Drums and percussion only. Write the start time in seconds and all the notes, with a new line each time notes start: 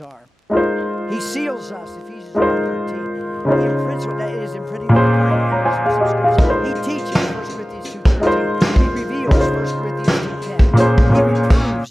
6.39 kick, closed hi-hat
6.75 closed hi-hat
6.98 closed hi-hat
7.11 snare, closed hi-hat
7.49 closed hi-hat
7.84 closed hi-hat
8.05 kick, snare
8.22 closed hi-hat
8.60 snare, closed hi-hat
8.76 kick
8.96 closed hi-hat
9.31 kick, closed hi-hat
9.68 closed hi-hat
10.04 snare, closed hi-hat
10.41 closed hi-hat
10.59 kick
10.77 closed hi-hat
10.98 kick
11.14 closed hi-hat
11.35 closed hi-hat
11.50 kick, crash